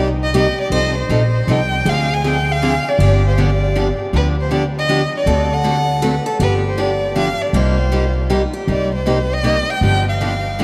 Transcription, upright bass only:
0.00 0.48 C2 medium
0.70 1.01 C2 medium
1.09 1.42 A#1 medium
1.47 1.80 C2 medium
1.85 2.77 D2 medium
2.99 3.90 G1 medium
4.13 5.04 D2 medium
5.26 6.17 D2 medium
6.40 7.31 G1 medium
7.53 8.45 C2 medium
8.67 9.59 C2 medium
9.81 10.64 G1 medium

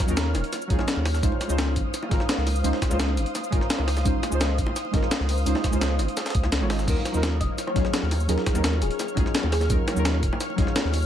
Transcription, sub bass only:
0.08 0.36 D#2 medium
0.35 0.43 D#1 medium
0.70 0.78 C#2 medium
0.96 1.22 D#2 medium
1.23 1.31 C#2 loud
1.49 1.78 C#2 loud
1.76 1.84 G#1 medium
2.11 2.19 G#1 medium
2.38 2.63 C#2 medium
2.64 2.72 C#2 loud
2.91 3.19 C#2 loud
3.17 3.25 G#1 medium
3.53 3.60 G#1 medium
3.79 4.04 C#2 medium
4.05 4.13 C#2 loud
4.32 4.60 C#2 loud
4.58 4.66 G#1 medium
4.94 5.02 G#1 medium
5.20 5.45 C#2 medium
5.47 5.55 C#2 loud
5.73 6.01 C#2 loud
5.99 6.07 G#1 medium
6.35 6.63 C#2 medium
6.61 6.86 G#1 medium
6.88 6.96 D#2 medium
7.14 7.42 D#2 loud
7.41 7.49 D#1 medium
7.76 7.84 C#2 medium
8.03 8.28 D#2 medium
8.29 8.37 D#2 loud
8.55 8.83 D#2 loud
8.82 8.90 D#1 medium
9.17 9.25 C#2 medium
9.43 9.69 D#2 medium
9.70 9.78 D#2 loud
9.96 10.24 D#2 medium
10.23 10.31 D#1 medium
10.58 10.66 C#2 medium
10.85 11.05 D#2 medium

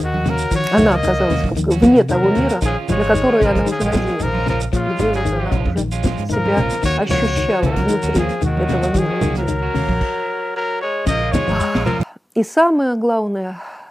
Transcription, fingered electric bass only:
0.00 0.44 D#2 loud
0.52 0.64 D#3 loud
0.65 muted fingered electric bass stroke soft
0.78 1.24 C#2 loud
1.30 1.42 D#2 medium
1.43 1.54 A#1 medium
1.54 1.90 D#2 medium
1.96 2.30 C3 medium
2.37 2.48 D#2 medium
2.62 2.74 A#1 loud
2.89 3.24 G#1 loud
3.29 muted fingered electric bass stroke soft
3.42 3.65 G#1 medium
3.81 3.93 A#1 medium
3.94 4.06 A#1 loud
4.21 4.67 A#1 loud
4.73 4.85 A#2 loud
4.87 muted fingered electric bass stroke soft
5.00 5.46 G#1 loud
5.52 5.64 A#1 medium
5.65 5.77 F2 medium
5.78 6.13 A#1 medium
6.19 6.53 G#2 medium
6.57 6.70 A#1 medium
6.84 6.96 D#2 loud
7.09 7.45 C#2 loud
7.50 muted fingered electric bass stroke soft
7.63 7.86 C#2 loud
8.03 8.15 D#2 medium
8.16 8.28 D#2 loud
8.43 8.89 D#2 loud
8.95 9.07 D#3 loud
9.10 muted fingered electric bass stroke soft
9.22 9.68 C#2 loud
9.75 9.87 D#2 medium
9.89 10.00 A#1 medium
11.07 11.30 A#1 loud
11.47 11.58 G#1 medium
11.75 11.85 A#1 loud
11.99 12.03 A#2 loud

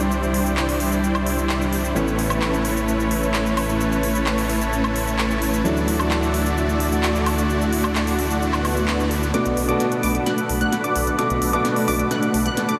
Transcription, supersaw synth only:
0.00 1.93 G3 medium
0.00 1.93 D4 medium
0.00 1.93 E4 medium
0.00 1.93 C5 medium
0.00 1.93 D5 medium
1.96 5.62 A3 medium
1.96 5.62 C#4 medium
1.96 5.62 E4 medium
1.96 5.62 B4 medium
1.96 5.62 C#5 medium
5.65 9.31 A3 medium
5.65 9.31 D4 medium
5.65 9.31 E4 medium
5.65 9.31 F#4 medium
5.65 9.31 D5 medium
9.34 9.66 A3 medium
9.34 9.66 D4 medium
9.34 9.66 F#4 medium
9.34 9.66 B4 medium
9.34 9.66 D5 medium
9.69 10.01 A3 medium
9.69 10.01 D4 medium
9.69 10.01 F#4 medium
9.69 10.01 B4 medium
9.69 10.01 D5 medium
10.03 10.24 A3 medium
10.03 10.24 D4 medium
10.03 10.24 F#4 medium
10.03 10.24 B4 medium
10.03 10.24 D5 loud
10.26 10.58 A3 medium
10.26 10.58 D4 medium
10.26 10.58 F#4 medium
10.26 10.58 B4 medium
10.26 10.58 F#5 medium
10.61 10.81 A3 medium
10.61 10.81 D4 medium
10.61 10.81 F#4 medium
10.61 10.81 B4 medium
10.61 10.81 F#5 loud
10.84 11.16 A3 medium
10.84 11.16 D4 medium
10.84 11.16 F#4 medium
10.84 11.16 B4 medium
10.84 11.16 D5 medium
11.19 11.51 A3 medium
11.19 11.51 D4 medium
11.19 11.51 F#4 medium
11.19 11.51 B4 medium
11.19 11.51 D5 medium
11.53 11.85 A3 medium
11.53 11.85 D4 medium
11.53 11.85 F#4 medium
11.53 11.85 B4 medium
11.53 11.85 D5 medium
11.88 12.08 A3 medium
11.88 12.08 D4 medium
11.88 12.08 F#4 medium
11.88 12.08 B4 medium
11.88 12.08 D5 loud
12.11 12.43 A3 medium
12.11 12.43 D4 medium
12.11 12.43 F#4 medium
12.11 12.43 B4 medium
12.11 12.43 F#5 medium
12.46 12.66 A3 medium
12.46 12.66 D4 medium
12.46 12.66 F#4 medium
12.46 12.66 B4 medium
12.46 12.66 F#5 loud
12.69 12.79 A3 medium
12.69 12.79 D4 medium
12.69 12.79 F#4 medium
12.69 12.79 B4 medium
12.69 12.79 D5 medium

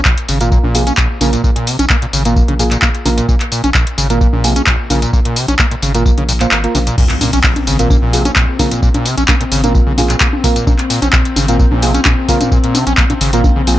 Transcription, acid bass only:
0.05 0.15 A#1 loud
0.29 0.39 C#3 medium
0.41 0.50 A#2 medium
0.52 0.58 A#2 medium
0.64 0.76 A#2 loud
0.75 0.85 C3 medium
0.87 0.93 C#4 loud
0.98 1.08 A#1 loud
1.21 1.31 C#3 medium
1.33 1.42 A#2 medium
1.44 1.51 A#2 loud
1.56 1.69 A#2 loud
1.67 1.77 C3 medium
1.79 1.85 C#4 loud
1.90 1.97 A#3 medium
2.02 2.06 A#2 loud
2.13 2.23 C#3 medium
2.25 2.34 A#2 medium
2.36 2.43 A#1 medium
2.48 2.54 C#3 medium
2.59 2.63 A#2 loud
2.71 2.77 A#2 medium
2.82 2.89 A#3 medium
3.06 3.10 C3 loud
3.18 3.27 A#2 medium
3.29 3.35 A#2 medium
3.52 3.62 A#2 medium
3.64 3.70 C#4 loud
3.75 3.85 A#1 loud
3.98 4.08 C#3 medium
4.10 4.19 A#2 medium
4.33 4.45 A#2 loud
4.44 4.54 C3 medium
4.56 4.62 C#4 loud
4.67 4.77 A#1 loud
4.90 5.00 C#3 medium
5.02 5.11 A#2 medium
5.13 5.20 A#2 loud
5.25 5.38 A#2 loud
5.36 5.46 C3 medium
5.48 5.54 C#4 loud
5.59 5.66 A#3 medium
5.71 5.75 A#2 loud
5.82 5.92 C#3 medium
5.95 6.04 A#2 medium
6.18 6.24 C#3 medium
6.29 6.33 A#2 loud
6.41 6.47 A#2 medium
6.52 6.58 A#3 medium
6.75 6.79 C3 loud
6.87 6.96 A#2 medium
6.98 7.05 A#2 medium
7.21 7.31 A#2 medium
7.33 7.39 C#4 loud
7.44 7.54 A#1 loud
7.67 7.77 C#3 medium
7.79 7.88 A#2 medium
7.90 7.97 A#2 medium
8.02 8.15 A#2 loud
8.13 8.23 C3 medium
8.25 8.31 C#4 loud
8.36 8.46 A#1 loud
8.59 8.69 C#3 medium
8.71 8.81 A#2 medium
8.82 8.89 A#2 loud
8.94 9.07 A#2 loud
9.05 9.15 C3 medium
9.17 9.24 C#4 loud
9.28 9.35 A#3 medium
9.40 9.44 A#2 loud
9.52 9.62 C#3 medium
9.64 9.73 A#2 medium
9.75 9.81 A#1 medium
9.87 9.93 C#3 medium
9.98 10.02 A#2 loud
10.10 10.16 A#2 medium
10.21 10.27 A#3 medium
10.44 10.48 C3 loud
10.56 10.65 A#2 medium
10.67 10.74 A#2 medium
10.90 11.00 A#2 medium
11.02 11.08 C#4 loud
11.13 11.23 A#1 loud
11.36 11.46 C#3 medium
11.48 11.57 A#2 medium
11.59 11.66 A#2 medium
11.71 11.84 A#2 loud
11.82 11.92 C3 medium
11.94 12.01 C#4 loud
12.05 12.15 A#1 loud
12.28 12.38 C#3 medium
12.40 12.50 A#2 medium
12.52 12.58 A#2 loud
12.64 12.76 A#2 loud
12.75 12.85 C3 medium
12.87 12.93 C#4 loud
12.98 13.04 A#3 medium
13.10 13.14 A#2 loud
13.21 13.31 C#3 medium
13.33 13.42 A#2 medium
13.44 13.51 A#1 medium
13.56 13.62 C#3 medium
13.67 13.79 A#1 medium

